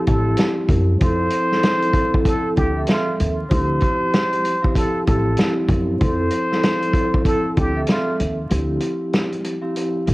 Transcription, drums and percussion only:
0.07 kick, closed hi-hat
0.37 snare, closed hi-hat
0.69 kick, closed hi-hat
1.00 kick, closed hi-hat
1.30 closed hi-hat
1.52 snare
1.63 snare, closed hi-hat
1.82 closed hi-hat
1.93 kick, closed hi-hat
2.14 kick
2.25 kick, closed hi-hat
2.57 kick, closed hi-hat
2.87 snare, closed hi-hat
3.20 closed hi-hat
3.51 kick, closed hi-hat
3.80 kick, closed hi-hat
4.13 snare, closed hi-hat
4.32 closed hi-hat
4.45 closed hi-hat
4.64 kick
4.75 kick, closed hi-hat
5.07 kick, closed hi-hat
5.37 snare, closed hi-hat
5.69 kick, closed hi-hat
6.01 kick, closed hi-hat
6.30 closed hi-hat
6.52 snare
6.63 snare, closed hi-hat
6.82 closed hi-hat
6.93 kick, closed hi-hat
7.14 kick
7.25 kick, closed hi-hat
7.57 kick, closed hi-hat
7.87 snare, closed hi-hat
8.20 closed hi-hat
8.51 closed hi-hat
8.81 closed hi-hat
9.13 snare, closed hi-hat
9.32 closed hi-hat
9.45 closed hi-hat
9.76 closed hi-hat
10.07 closed hi-hat

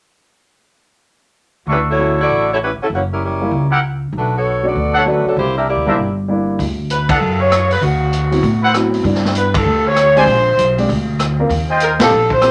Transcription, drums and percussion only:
6.59 kick, open hi-hat
6.90 closed hi-hat
7.09 kick, ride
7.52 cross-stick, closed hi-hat
7.71 open hi-hat
7.82 kick, open hi-hat
8.13 closed hi-hat
8.32 open hi-hat
8.43 kick, open hi-hat
8.74 cross-stick, closed hi-hat
8.94 open hi-hat
9.04 kick, open hi-hat
9.15 snare
9.25 snare
9.35 closed hi-hat
9.54 kick, ride
9.96 cross-stick, closed hi-hat
10.16 open hi-hat
10.27 kick, open hi-hat
10.58 closed hi-hat
10.78 open hi-hat
10.89 kick, open hi-hat
11.19 cross-stick, closed hi-hat
11.50 kick, open hi-hat
11.80 closed hi-hat
12.00 snare, ride
12.30 kick
12.42 cross-stick, closed hi-hat

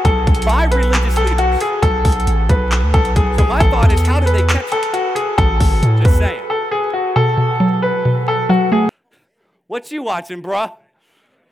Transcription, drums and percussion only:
0.05 kick, closed hi-hat
0.27 kick, closed hi-hat
0.35 closed hi-hat
0.42 closed hi-hat
0.49 closed hi-hat
0.72 closed hi-hat
0.83 closed hi-hat
0.94 clap, closed hi-hat
1.16 closed hi-hat
1.27 closed hi-hat
1.38 closed hi-hat
1.60 closed hi-hat
1.83 kick, closed hi-hat
2.05 kick, closed hi-hat, open hi-hat
2.12 closed hi-hat
2.20 closed hi-hat
2.27 closed hi-hat
2.49 kick, closed hi-hat
2.72 clap, closed hi-hat
2.94 kick, closed hi-hat
3.05 closed hi-hat
3.16 kick, closed hi-hat
3.38 kick, closed hi-hat
3.60 kick, closed hi-hat
3.83 kick, closed hi-hat
3.90 closed hi-hat
3.98 closed hi-hat
4.05 closed hi-hat
4.27 closed hi-hat
4.38 closed hi-hat
4.49 clap, closed hi-hat
4.72 closed hi-hat
4.83 closed hi-hat
4.94 closed hi-hat
5.16 closed hi-hat
5.38 kick, closed hi-hat
5.60 kick, open hi-hat
5.83 closed hi-hat
6.05 kick, closed hi-hat

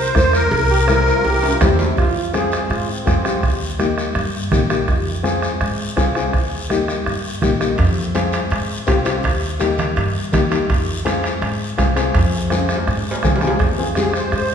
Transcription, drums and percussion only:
0.15 bombo low, bombo rim, high conga, short guiro
0.33 bombo rim, short guiro
0.51 bombo low, cowbell, long guiro
0.88 bombo rim, high conga, short guiro
1.07 short guiro
1.25 cowbell, long guiro
1.43 high timbale
1.61 bombo low, bombo rim, high conga, low conga, low timbale, short guiro
1.79 low timbale, short guiro
1.97 bombo low, bombo rim, high conga, long guiro
2.34 bombo rim, high conga, short guiro
2.52 bombo rim, short guiro
2.70 bombo rim, high conga, long guiro
3.07 bombo low, bombo rim, high conga, short guiro
3.25 bombo rim, short guiro
3.43 bombo low, bombo rim, high conga, long guiro
3.79 bombo rim, high conga, short guiro
3.98 bombo rim, short guiro
4.15 bombo rim, high conga, long guiro
4.52 bombo low, bombo rim, high conga, low conga, short guiro
4.70 bombo rim, short guiro
4.88 bombo low, bombo rim, high conga, long guiro
5.24 bombo rim, high conga, short guiro
5.42 bombo rim, short guiro
5.61 bombo rim, high conga, long guiro
5.97 bombo low, bombo rim, high conga, short guiro
6.15 bombo rim, short guiro
6.33 bombo low, bombo rim, long guiro
6.70 bombo rim, high conga, short guiro
6.88 bombo rim, short guiro
7.06 bombo rim, high conga, long guiro
7.42 bombo low, bombo rim, high conga, low conga, short guiro
7.61 bombo rim, short guiro
7.78 bombo low, bombo rim, high conga, high timbale, long guiro
8.15 bombo rim, high conga, high timbale, short guiro
8.32 bombo rim, high timbale, short guiro
8.51 bombo rim, high conga, high timbale, long guiro
8.87 bombo low, bombo rim, high conga, high timbale, short guiro
9.05 bombo rim, high timbale, short guiro
9.23 bombo low, bombo rim, high conga, high timbale, long guiro
9.60 bombo rim, high conga, high timbale, short guiro
9.78 bombo rim, low conga, high timbale, short guiro
9.96 bombo rim, high conga, high timbale, long guiro
10.33 bombo low, bombo rim, high conga, low conga, high timbale, short guiro
10.52 bombo rim, high timbale, short guiro
10.70 bombo low, bombo rim, high conga, high timbale, long guiro
11.06 bombo rim, high conga, high timbale, short guiro
11.24 bombo rim, high timbale, short guiro
11.42 bombo rim, high conga, high timbale, long guiro
11.78 bombo low, bombo rim, high conga, high timbale, short guiro
11.96 bombo rim, high timbale, short guiro
12.14 bombo low, bombo rim, high conga, high timbale, long guiro
12.50 bombo rim, high conga, high timbale, short guiro
12.69 bombo rim, short guiro
12.75 low timbale
12.87 bombo rim, high conga, long guiro
13.11 low timbale
13.23 bombo low, bombo rim, high conga, low conga, short guiro
13.36 low timbale
13.41 bombo rim, short guiro
13.47 low timbale
13.59 bombo low, bombo rim, cowbell, high conga, long guiro
13.95 bombo rim, cowbell, high conga, short guiro
14.14 bombo rim, short guiro
14.32 bombo rim, cowbell, high conga, long guiro

